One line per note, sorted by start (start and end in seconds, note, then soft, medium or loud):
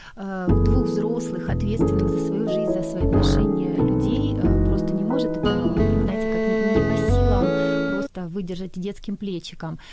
0.47 0.74 F#1 loud
0.47 1.77 E3 medium
0.47 1.78 A3 medium
0.47 1.78 B3 medium
0.47 1.79 G#4 medium
1.48 1.73 E1 medium
1.79 2.06 F#1 medium
1.79 3.09 E3 medium
1.79 3.10 A3 medium
1.79 2.45 C#4 medium
1.79 2.46 G#4 medium
2.47 2.67 F#4 medium
2.47 2.66 D#5 medium
2.68 2.99 E4 soft
2.68 2.99 C#5 medium
3.00 3.10 E1 medium
3.00 3.12 C#4 soft
3.00 3.32 A4 medium
3.12 3.38 F#1 medium
3.12 3.76 D#3 medium
3.12 3.79 A3 medium
3.12 3.79 C#4 medium
3.12 3.79 G#4 medium
3.78 4.04 B1 medium
3.78 4.44 D#3 medium
3.78 4.44 B3 medium
3.78 4.44 C4 medium
3.78 4.45 A4 medium
4.11 4.37 G#1 medium
4.43 4.70 F#1 medium
4.43 5.73 E3 medium
4.43 5.09 G#3 medium
4.43 5.09 D#4 medium
4.43 5.09 F#4 medium
5.10 5.42 D#4 medium
5.10 5.42 B4 medium
5.43 5.69 E1 medium
5.43 5.59 G#3 medium
5.43 5.63 B3 medium
5.43 5.63 G#4 medium
5.64 5.96 G#3 soft
5.64 5.95 E4 medium
5.75 6.02 F#1 loud
5.75 6.01 E3 medium
5.75 6.02 A3 medium
5.75 6.03 A3 medium
5.75 6.02 B3 medium
5.75 6.02 G#4 medium
6.06 6.13 G#3 medium
6.11 7.11 A3 medium
6.75 7.01 E1 medium
6.75 7.00 E3 medium
6.75 7.01 A3 medium
6.75 7.01 C#4 medium
6.75 7.01 G#4 medium
7.08 7.33 F#1 medium
7.08 7.44 B3 medium
7.40 7.82 E3 medium
7.40 7.82 A3 medium
7.40 7.82 C#4 medium
7.40 8.07 C#4 medium
7.40 7.82 G#4 medium